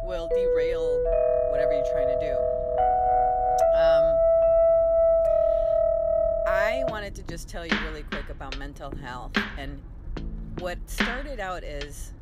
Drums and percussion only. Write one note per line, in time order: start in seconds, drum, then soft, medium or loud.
6.88 kick medium
6.88 closed hi-hat medium
7.29 kick medium
7.69 snare loud
7.69 closed hi-hat medium
8.12 snare soft
8.52 closed hi-hat medium
8.92 kick medium
9.35 snare loud
9.35 closed hi-hat medium
10.17 kick loud
10.17 closed hi-hat medium
10.58 kick medium
10.58 closed hi-hat soft
10.98 snare medium
10.98 closed hi-hat medium
11.81 closed hi-hat medium